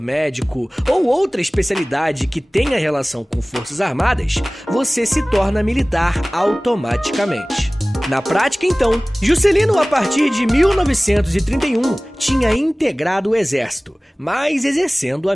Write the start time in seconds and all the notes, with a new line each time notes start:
0.42 kick
0.78 kick
0.87 clap
1.54 kick
1.76 clap
2.21 kick
2.57 kick
2.66 clap
3.33 kick
3.55 clap
4.00 C#2, kick
4.22 G#1
4.36 C#4 D#4 F4 A#4, kick
4.45 clap
4.67 C#4 D#4 F4 A#4
5.12 A#1 C5, kick
5.26 C5
5.34 clap
5.48 C#2
5.79 kick
6.02 G#1
6.16 C#4 D#4 F4 A#4, kick
6.24 clap
6.38 D#5
6.46 C#4 D#4 F4 A#4
6.91 D#5, kick
7.05 C#4 D#4 F4 G#4
7.13 snare
7.28 F5
7.36 F5
7.50 G#5, snare
7.58 G#1, kick
7.72 closed hi-hat
7.81 G#2, open hi-hat
7.95 C4 G4 G#4 A#4, kick, closed hi-hat
8.03 clap
8.17 finger snap
8.25 C4 G4 G#4 A#4, open hi-hat
8.40 closed hi-hat
8.70 D#1 C5, kick, open hi-hat
8.84 C5, closed hi-hat
8.92 clap
9.07 G#1, closed hi-hat
9.15 open hi-hat
9.29 closed hi-hat
9.37 kick
9.51 closed hi-hat
9.60 G#2, open hi-hat
9.74 C4 G4 G#4 A#4, closed hi-hat
9.82 clap
9.96 D#5, finger snap
10.04 C4 G4 G#4 A#4, clap, open hi-hat
10.18 C5, closed hi-hat
10.27 C5
10.49 G#1 F5, finger snap, kick, open hi-hat
10.63 closed hi-hat
10.72 finger snap, clap
10.86 G#2, kick, closed hi-hat
10.94 open hi-hat
11.08 C#2, closed hi-hat
11.16 C#2, kick
11.31 closed hi-hat
11.39 G#1, open hi-hat
11.53 C#4 D#4 F4 A#4, kick, closed hi-hat
11.61 clap
11.75 finger snap
11.83 C#4 D#4 F4 A#4, open hi-hat
11.98 closed hi-hat
12.28 A#1 C5, kick, open hi-hat
12.42 C5, closed hi-hat
12.51 clap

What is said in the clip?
médico ou outra especialidade que tenha relação com Forças Armadas, você se torna militar automaticamente. Na prática, então, Juscelino, a partir de 1931, tinha integrado o exército, mas exercendo a